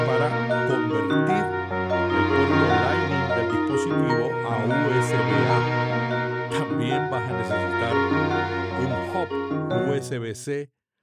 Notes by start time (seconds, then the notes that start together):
Already playing: B2 D#4 A#4 A#5
0.11 A#4
0.31 A#3 A#4
0.50 F#4 A#4 D#5
0.70 D#4 A#4
0.90 C#4 A#4
1.10 D#3 F#4
1.29 F#2 F4 F#4 A#4 F#5
1.51 A#4
1.71 F#3 A#4
1.90 F4 A#4 D#5
2.10 D#4 A#4
2.30 C#4 G#4 A#4
2.50 D#3 F4 A#4
2.70 F#4 A#4 F#5
2.91 A#4
3.11 F#3 A#4
3.30 F4 A#4 D#5
3.50 D#4 A#4
3.70 C#4 G#4 A#4
3.90 D#3 F4
4.09 B2 D#4 A#4 A#5
4.31 A#4
4.51 A#3 A#4
4.69 F#4 A#4 D#5
4.90 A#4
5.09 C#4 A#4
5.30 D#3 F#4 A#4
5.50 A#4 A#5
5.71 A#4
5.90 A#3 A#4
6.10 F#4 A#4 D#5
6.32 A#4
6.51 C#4 A#4
6.70 D#3 F#4
6.90 F#2 F4 F#4 A#4 F#5
7.12 A#4
7.30 F#3 A#4
7.50 F4 A#4 D#5
7.72 A#4
7.90 C#4 G#4 A#4
8.11 D#3 F4 A#4
8.30 F#4 A#4 F#5
8.51 A#4
8.71 F#3 A#4
8.90 F4 A#4 D#5
9.11 A#4
9.30 C#4 G#4 A#4
9.51 D#3 F4
9.70 B2 F#3 F#4 C#5